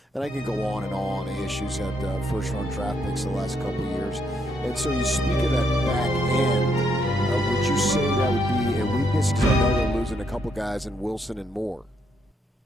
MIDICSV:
0, 0, Header, 1, 10, 480
1, 0, Start_track
1, 0, Key_signature, -3, "minor"
1, 0, Tempo, 567108
1, 185, Time_signature, 4, 2, 24, 8
1, 5461, Tempo, 591716
1, 10216, End_track
2, 0, Start_track
2, 0, Title_t, "Violin section"
2, 0, Program_c, 0, 48
2, 179, Note_on_c, 0, 87, 60
2, 639, Note_off_c, 0, 87, 0
2, 671, Note_on_c, 0, 84, 59
2, 1148, Note_off_c, 0, 84, 0
2, 1162, Note_on_c, 0, 86, 60
2, 1395, Note_on_c, 0, 84, 56
2, 1401, Note_off_c, 0, 86, 0
2, 1875, Note_off_c, 0, 84, 0
2, 1876, Note_on_c, 0, 82, 59
2, 1944, Note_off_c, 0, 82, 0
2, 2110, Note_on_c, 0, 81, 67
2, 2463, Note_off_c, 0, 81, 0
2, 2467, Note_on_c, 0, 80, 67
2, 2823, Note_off_c, 0, 80, 0
2, 2830, Note_on_c, 0, 78, 66
2, 3414, Note_off_c, 0, 78, 0
2, 3422, Note_on_c, 0, 80, 71
2, 3777, Note_off_c, 0, 80, 0
2, 3780, Note_on_c, 0, 78, 81
2, 4022, Note_off_c, 0, 78, 0
2, 4022, Note_on_c, 0, 87, 97
2, 4495, Note_on_c, 0, 86, 96
2, 4500, Note_off_c, 0, 87, 0
2, 4965, Note_off_c, 0, 86, 0
2, 4973, Note_on_c, 0, 84, 111
2, 5695, Note_off_c, 0, 84, 0
2, 5695, Note_on_c, 0, 82, 102
2, 5927, Note_off_c, 0, 82, 0
2, 5929, Note_on_c, 0, 83, 117
2, 6643, Note_off_c, 0, 83, 0
2, 6644, Note_on_c, 0, 86, 102
2, 6884, Note_off_c, 0, 86, 0
2, 6885, Note_on_c, 0, 79, 101
2, 7367, Note_on_c, 0, 83, 90
2, 7370, Note_off_c, 0, 79, 0
2, 7865, Note_on_c, 0, 87, 99
2, 7867, Note_off_c, 0, 83, 0
2, 8135, Note_off_c, 0, 87, 0
2, 10216, End_track
3, 0, Start_track
3, 0, Title_t, "Violin section"
3, 0, Program_c, 1, 48
3, 183, Note_on_c, 1, 75, 50
3, 641, Note_off_c, 1, 75, 0
3, 679, Note_on_c, 1, 72, 53
3, 1152, Note_off_c, 1, 72, 0
3, 1164, Note_on_c, 1, 74, 52
3, 1402, Note_off_c, 1, 74, 0
3, 1402, Note_on_c, 1, 72, 52
3, 1869, Note_off_c, 1, 72, 0
3, 1878, Note_on_c, 1, 70, 51
3, 2110, Note_off_c, 1, 70, 0
3, 2122, Note_on_c, 1, 69, 56
3, 2476, Note_off_c, 1, 69, 0
3, 2483, Note_on_c, 1, 68, 54
3, 2838, Note_off_c, 1, 68, 0
3, 2838, Note_on_c, 1, 66, 58
3, 3418, Note_off_c, 1, 66, 0
3, 3431, Note_on_c, 1, 68, 66
3, 3788, Note_off_c, 1, 68, 0
3, 3789, Note_on_c, 1, 66, 66
3, 4022, Note_on_c, 1, 75, 85
3, 4026, Note_off_c, 1, 66, 0
3, 4490, Note_off_c, 1, 75, 0
3, 4497, Note_on_c, 1, 74, 90
3, 4966, Note_on_c, 1, 72, 96
3, 4976, Note_off_c, 1, 74, 0
3, 5688, Note_on_c, 1, 70, 87
3, 5691, Note_off_c, 1, 72, 0
3, 5924, Note_off_c, 1, 70, 0
3, 5928, Note_on_c, 1, 71, 95
3, 6640, Note_on_c, 1, 74, 91
3, 6643, Note_off_c, 1, 71, 0
3, 6878, Note_on_c, 1, 67, 87
3, 6882, Note_off_c, 1, 74, 0
3, 7367, Note_off_c, 1, 67, 0
3, 7371, Note_on_c, 1, 71, 81
3, 7869, Note_off_c, 1, 71, 0
3, 7869, Note_on_c, 1, 75, 86
3, 8137, Note_off_c, 1, 75, 0
3, 10216, End_track
4, 0, Start_track
4, 0, Title_t, "French horn section"
4, 0, Program_c, 2, 60
4, 185, Note_on_c, 2, 51, 40
4, 189, Note_on_c, 2, 67, 40
4, 2082, Note_off_c, 2, 67, 0
4, 2105, Note_on_c, 2, 69, 52
4, 3986, Note_off_c, 2, 69, 0
4, 3991, Note_off_c, 2, 51, 0
4, 4018, Note_on_c, 2, 51, 69
4, 4019, Note_on_c, 2, 67, 65
4, 4955, Note_off_c, 2, 51, 0
4, 4974, Note_on_c, 2, 68, 81
4, 4975, Note_off_c, 2, 67, 0
4, 4977, Note_on_c, 2, 53, 79
4, 5931, Note_off_c, 2, 68, 0
4, 5941, Note_on_c, 2, 67, 86
4, 7593, Note_off_c, 2, 67, 0
4, 7621, Note_off_c, 2, 53, 0
4, 7863, Note_on_c, 2, 55, 85
4, 7863, Note_on_c, 2, 67, 81
4, 8068, Note_off_c, 2, 55, 0
4, 8068, Note_off_c, 2, 67, 0
4, 10216, End_track
5, 0, Start_track
5, 0, Title_t, "Harp"
5, 0, Program_c, 3, 46
5, 185, Note_on_c, 3, 48, 39
5, 308, Note_on_c, 3, 55, 30
5, 429, Note_on_c, 3, 60, 33
5, 553, Note_on_c, 3, 63, 36
5, 677, Note_on_c, 3, 67, 39
5, 794, Note_on_c, 3, 72, 35
5, 918, Note_on_c, 3, 75, 36
5, 1036, Note_on_c, 3, 79, 38
5, 1153, Note_off_c, 3, 75, 0
5, 1163, Note_on_c, 3, 75, 41
5, 1269, Note_off_c, 3, 79, 0
5, 1280, Note_on_c, 3, 79, 39
5, 1391, Note_off_c, 3, 75, 0
5, 1401, Note_on_c, 3, 75, 37
5, 1510, Note_off_c, 3, 67, 0
5, 1520, Note_on_c, 3, 67, 37
5, 1630, Note_off_c, 3, 60, 0
5, 1640, Note_on_c, 3, 60, 37
5, 1749, Note_off_c, 3, 55, 0
5, 1760, Note_on_c, 3, 55, 37
5, 1864, Note_off_c, 3, 60, 0
5, 1874, Note_on_c, 3, 60, 38
5, 1989, Note_off_c, 3, 55, 0
5, 1999, Note_on_c, 3, 55, 37
5, 2108, Note_off_c, 3, 48, 0
5, 2118, Note_on_c, 3, 48, 47
5, 2133, Note_off_c, 3, 67, 0
5, 2133, Note_off_c, 3, 79, 0
5, 2135, Note_off_c, 3, 55, 0
5, 2235, Note_on_c, 3, 57, 37
5, 2342, Note_off_c, 3, 60, 0
5, 2352, Note_on_c, 3, 60, 41
5, 2462, Note_off_c, 3, 63, 0
5, 2472, Note_on_c, 3, 63, 42
5, 2591, Note_on_c, 3, 69, 47
5, 2704, Note_off_c, 3, 72, 0
5, 2714, Note_on_c, 3, 72, 42
5, 2826, Note_off_c, 3, 75, 0
5, 2836, Note_on_c, 3, 75, 51
5, 2952, Note_on_c, 3, 81, 47
5, 3064, Note_off_c, 3, 75, 0
5, 3074, Note_on_c, 3, 75, 53
5, 3177, Note_off_c, 3, 81, 0
5, 3187, Note_on_c, 3, 81, 47
5, 3297, Note_off_c, 3, 75, 0
5, 3308, Note_on_c, 3, 75, 49
5, 3418, Note_off_c, 3, 69, 0
5, 3428, Note_on_c, 3, 69, 51
5, 3538, Note_off_c, 3, 60, 0
5, 3548, Note_on_c, 3, 60, 52
5, 3658, Note_off_c, 3, 57, 0
5, 3668, Note_on_c, 3, 57, 48
5, 3776, Note_off_c, 3, 60, 0
5, 3786, Note_on_c, 3, 60, 52
5, 3898, Note_off_c, 3, 57, 0
5, 3908, Note_on_c, 3, 57, 50
5, 4017, Note_off_c, 3, 48, 0
5, 4027, Note_on_c, 3, 48, 62
5, 4043, Note_off_c, 3, 81, 0
5, 4044, Note_off_c, 3, 69, 0
5, 4045, Note_off_c, 3, 57, 0
5, 4148, Note_on_c, 3, 55, 53
5, 4257, Note_off_c, 3, 60, 0
5, 4267, Note_on_c, 3, 60, 52
5, 4378, Note_off_c, 3, 63, 0
5, 4388, Note_on_c, 3, 63, 58
5, 4502, Note_on_c, 3, 67, 61
5, 4613, Note_off_c, 3, 72, 0
5, 4623, Note_on_c, 3, 72, 55
5, 4729, Note_off_c, 3, 75, 0
5, 4739, Note_on_c, 3, 75, 66
5, 4857, Note_on_c, 3, 79, 64
5, 4976, Note_on_c, 3, 41, 79
5, 4996, Note_off_c, 3, 79, 0
5, 4997, Note_off_c, 3, 67, 0
5, 4997, Note_off_c, 3, 75, 0
5, 4998, Note_off_c, 3, 48, 0
5, 4999, Note_off_c, 3, 55, 0
5, 5000, Note_off_c, 3, 63, 0
5, 5097, Note_on_c, 3, 48, 58
5, 5205, Note_off_c, 3, 60, 0
5, 5216, Note_on_c, 3, 60, 57
5, 5341, Note_on_c, 3, 65, 64
5, 5464, Note_on_c, 3, 68, 67
5, 5568, Note_off_c, 3, 72, 0
5, 5578, Note_on_c, 3, 72, 68
5, 5693, Note_on_c, 3, 77, 74
5, 5808, Note_on_c, 3, 80, 67
5, 5924, Note_on_c, 3, 43, 80
5, 5948, Note_off_c, 3, 80, 0
5, 5950, Note_off_c, 3, 60, 0
5, 5951, Note_off_c, 3, 41, 0
5, 5951, Note_off_c, 3, 48, 0
5, 5951, Note_off_c, 3, 72, 0
5, 5953, Note_off_c, 3, 68, 0
5, 6044, Note_on_c, 3, 50, 62
5, 6164, Note_on_c, 3, 55, 62
5, 6275, Note_off_c, 3, 65, 0
5, 6284, Note_on_c, 3, 65, 65
5, 6400, Note_on_c, 3, 67, 69
5, 6509, Note_off_c, 3, 65, 0
5, 6519, Note_on_c, 3, 65, 67
5, 6629, Note_off_c, 3, 77, 0
5, 6638, Note_on_c, 3, 77, 70
5, 6760, Note_on_c, 3, 79, 66
5, 6868, Note_off_c, 3, 77, 0
5, 6877, Note_on_c, 3, 77, 72
5, 6989, Note_off_c, 3, 79, 0
5, 6999, Note_on_c, 3, 79, 61
5, 7110, Note_off_c, 3, 77, 0
5, 7120, Note_on_c, 3, 77, 62
5, 7232, Note_off_c, 3, 67, 0
5, 7241, Note_on_c, 3, 67, 59
5, 7353, Note_off_c, 3, 55, 0
5, 7362, Note_on_c, 3, 55, 58
5, 7478, Note_off_c, 3, 50, 0
5, 7488, Note_on_c, 3, 50, 55
5, 7603, Note_off_c, 3, 55, 0
5, 7612, Note_on_c, 3, 55, 53
5, 7731, Note_off_c, 3, 50, 0
5, 7741, Note_on_c, 3, 50, 52
5, 7816, Note_on_c, 3, 48, 76
5, 7829, Note_off_c, 3, 55, 0
5, 7833, Note_on_c, 3, 55, 76
5, 7853, Note_off_c, 3, 67, 0
5, 7853, Note_on_c, 3, 60, 72
5, 7870, Note_on_c, 3, 63, 71
5, 7884, Note_off_c, 3, 43, 0
5, 7885, Note_off_c, 3, 50, 0
5, 7885, Note_off_c, 3, 65, 0
5, 7885, Note_off_c, 3, 77, 0
5, 7890, Note_on_c, 3, 67, 72
5, 7908, Note_on_c, 3, 75, 71
5, 8132, Note_off_c, 3, 55, 0
5, 8132, Note_off_c, 3, 63, 0
5, 8133, Note_off_c, 3, 48, 0
5, 8133, Note_off_c, 3, 60, 0
5, 8133, Note_off_c, 3, 67, 0
5, 8133, Note_off_c, 3, 75, 0
5, 9803, Note_off_c, 3, 79, 0
5, 10216, End_track
6, 0, Start_track
6, 0, Title_t, "Viola section"
6, 0, Program_c, 4, 48
6, 178, Note_on_c, 4, 55, 43
6, 180, Note_on_c, 4, 63, 40
6, 2077, Note_off_c, 4, 55, 0
6, 2111, Note_on_c, 4, 57, 49
6, 3988, Note_off_c, 4, 63, 0
6, 3989, Note_off_c, 4, 57, 0
6, 4018, Note_on_c, 4, 67, 66
6, 4019, Note_on_c, 4, 55, 66
6, 4940, Note_off_c, 4, 67, 0
6, 4941, Note_off_c, 4, 55, 0
6, 4970, Note_on_c, 4, 56, 74
6, 4972, Note_on_c, 4, 65, 79
6, 5897, Note_off_c, 4, 56, 0
6, 5931, Note_on_c, 4, 55, 81
6, 7664, Note_off_c, 4, 65, 0
6, 7666, Note_off_c, 4, 55, 0
6, 7865, Note_on_c, 4, 55, 80
6, 7865, Note_on_c, 4, 67, 81
6, 8134, Note_off_c, 4, 67, 0
6, 8135, Note_off_c, 4, 55, 0
6, 10216, End_track
7, 0, Start_track
7, 0, Title_t, "Cello section"
7, 0, Program_c, 5, 48
7, 178, Note_on_c, 5, 48, 44
7, 3987, Note_off_c, 5, 48, 0
7, 4018, Note_on_c, 5, 48, 67
7, 4955, Note_off_c, 5, 48, 0
7, 4973, Note_on_c, 5, 41, 78
7, 5929, Note_on_c, 5, 43, 87
7, 5931, Note_off_c, 5, 41, 0
7, 7665, Note_off_c, 5, 43, 0
7, 7868, Note_on_c, 5, 48, 89
7, 8136, Note_off_c, 5, 48, 0
7, 10216, End_track
8, 0, Start_track
8, 0, Title_t, "Timpani"
8, 0, Program_c, 6, 47
8, 182, Note_on_c, 6, 48, 55
8, 884, Note_off_c, 6, 48, 0
8, 2115, Note_on_c, 6, 48, 61
8, 2799, Note_off_c, 6, 48, 0
8, 5935, Note_on_c, 6, 43, 35
8, 5984, Note_off_c, 6, 43, 0
8, 5994, Note_on_c, 6, 43, 35
8, 6045, Note_off_c, 6, 43, 0
8, 6055, Note_on_c, 6, 43, 35
8, 6110, Note_off_c, 6, 43, 0
8, 6120, Note_on_c, 6, 43, 40
8, 6172, Note_off_c, 6, 43, 0
8, 6182, Note_on_c, 6, 43, 44
8, 6230, Note_off_c, 6, 43, 0
8, 6240, Note_on_c, 6, 43, 44
8, 6295, Note_off_c, 6, 43, 0
8, 6305, Note_on_c, 6, 43, 45
8, 6355, Note_off_c, 6, 43, 0
8, 6365, Note_on_c, 6, 43, 46
8, 6422, Note_off_c, 6, 43, 0
8, 6431, Note_on_c, 6, 43, 47
8, 6486, Note_off_c, 6, 43, 0
8, 6495, Note_on_c, 6, 43, 50
8, 6545, Note_off_c, 6, 43, 0
8, 6555, Note_on_c, 6, 43, 50
8, 6608, Note_off_c, 6, 43, 0
8, 6618, Note_on_c, 6, 43, 54
8, 6666, Note_off_c, 6, 43, 0
8, 6676, Note_on_c, 6, 43, 55
8, 6729, Note_off_c, 6, 43, 0
8, 6739, Note_on_c, 6, 43, 57
8, 6790, Note_off_c, 6, 43, 0
8, 6800, Note_on_c, 6, 43, 60
8, 6855, Note_off_c, 6, 43, 0
8, 6865, Note_on_c, 6, 43, 66
8, 6910, Note_off_c, 6, 43, 0
8, 6920, Note_on_c, 6, 43, 66
8, 6975, Note_off_c, 6, 43, 0
8, 6985, Note_on_c, 6, 43, 66
8, 7040, Note_off_c, 6, 43, 0
8, 7050, Note_on_c, 6, 43, 69
8, 7103, Note_off_c, 6, 43, 0
8, 7113, Note_on_c, 6, 43, 73
8, 7167, Note_off_c, 6, 43, 0
8, 7177, Note_on_c, 6, 43, 74
8, 7231, Note_off_c, 6, 43, 0
8, 7241, Note_on_c, 6, 43, 76
8, 7295, Note_off_c, 6, 43, 0
8, 7305, Note_on_c, 6, 43, 81
8, 7359, Note_off_c, 6, 43, 0
8, 7369, Note_on_c, 6, 43, 84
8, 7425, Note_off_c, 6, 43, 0
8, 7434, Note_on_c, 6, 43, 90
8, 7493, Note_off_c, 6, 43, 0
8, 7502, Note_on_c, 6, 43, 95
8, 7557, Note_off_c, 6, 43, 0
8, 7567, Note_on_c, 6, 43, 92
8, 7622, Note_off_c, 6, 43, 0
8, 7632, Note_on_c, 6, 43, 100
8, 7686, Note_off_c, 6, 43, 0
8, 7695, Note_on_c, 6, 43, 99
8, 7750, Note_off_c, 6, 43, 0
8, 7759, Note_on_c, 6, 43, 99
8, 7817, Note_off_c, 6, 43, 0
8, 7872, Note_on_c, 6, 48, 97
8, 8093, Note_off_c, 6, 48, 0
8, 10216, End_track
9, 0, Start_track
9, 0, Title_t, "Double bass section"
9, 0, Program_c, 7, 48
9, 180, Note_on_c, 7, 36, 48
9, 3988, Note_off_c, 7, 36, 0
9, 4022, Note_on_c, 7, 36, 71
9, 4957, Note_off_c, 7, 36, 0
9, 4973, Note_on_c, 7, 29, 81
9, 5928, Note_on_c, 7, 31, 89
9, 5931, Note_off_c, 7, 29, 0
9, 7664, Note_off_c, 7, 31, 0
9, 7866, Note_on_c, 7, 36, 95
9, 8135, Note_off_c, 7, 36, 0
9, 10216, End_track
10, 0, Start_track
10, 0, Title_t, "Drums"
10, 7862, Note_on_c, 9, 35, 76
10, 7862, Note_on_c, 9, 49, 71
10, 7943, Note_off_c, 9, 35, 0
10, 7943, Note_off_c, 9, 49, 0
10, 10216, End_track
0, 0, End_of_file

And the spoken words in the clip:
and I can go on and on. ASU's had uh, first round draft picks the last couple years, and so you speak of that back end uh, would you say that would be a weakness? Because I know they're losing a couple guys in Wilson and Moore.